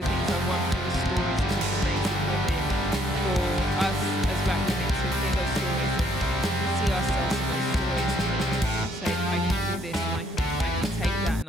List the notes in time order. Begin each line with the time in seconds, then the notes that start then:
Already playing: F1 A3
0.05 F2 C3 F3, kick
0.27 F1 F2 C3 F3, snare, open hi-hat
0.50 F2 C3 F3
0.71 F1 F2 C3 F3, kick
0.94 F2 C3 F3, kick
1.06 kick
1.16 A1 F2 C3 F3, kick
1.38 G1 G2 D3 G3, kick
1.51 snare
1.61 G1 G2 D3 G3, crash
1.82 G1 G2 D3 G3, kick
1.95 snare
2.04 G1 G2 D3 G3, snare, open hi-hat
2.27 G2 D3 G3
2.48 D2 G2 D3 G3, kick, open hi-hat
2.70 G1 G2 D3 G3, kick
2.92 C2 G2 D3 G3, snare, open hi-hat
3.14 C2 G2 D3 G3
3.36 G1 G2 D3 G3, kick, open hi-hat
3.58 G2 D3 G3, kick
3.70 snare
3.80 G1 G2 D3 G3, snare, open hi-hat
4.01 G2 D3 G3
4.23 G1 G2 D3 G3, kick, open hi-hat
4.45 G2 D3 G3, kick
4.67 B1 G2 D3 G3, snare, open hi-hat
4.89 C2 C3 G3 C4, kick
5.11 C2 C3 G3 C4, open hi-hat
5.33 C2 C3 G3 C4, kick
5.46 snare
5.55 C2 C3 G3 C4, snare, open hi-hat
5.77 C3 G3 C4
5.99 G1 C3 G3 C4, kick, open hi-hat
6.21 C2 C3 G3 C4, kick
6.43 F2 C3 G3 C4, snare, open hi-hat
6.65 F2 C3 G3 C4
6.86 C2 C3 G3 C4, kick, open hi-hat
7.09 C3 G3 C4, kick
7.30 C2 C3 G3 C4, snare, open hi-hat
7.52 C3 G3 C4
7.74 C2 C3 G3 C4, kick, snare
7.96 C3 G3 C4, snare
8.08 snare
8.18 A1 C3 G3 C4, snare
8.40 C2 C3 G3 C4, snare
8.52 snare
8.62 A1 A2, kick, crash
8.85 muted distorted electric guitar stroke, muted overdriven electric guitar stroke, muted picked electric bass stroke
9.05 F2 F3, snare, open hi-hat
9.50 G2 G3, kick, open hi-hat
9.72 muted picked electric bass stroke, muted overdriven electric guitar stroke, muted distorted electric guitar stroke
9.94 E2 E3, snare, open hi-hat
10.16 muted overdriven electric guitar stroke, muted picked electric bass stroke, muted distorted electric guitar stroke
10.38 D2 D3, kick, open hi-hat
10.60 E2 E3, kick
10.82 A1 A2, snare, open hi-hat
11.04 G2 G3, kick
11.26 A1 A2, kick, open hi-hat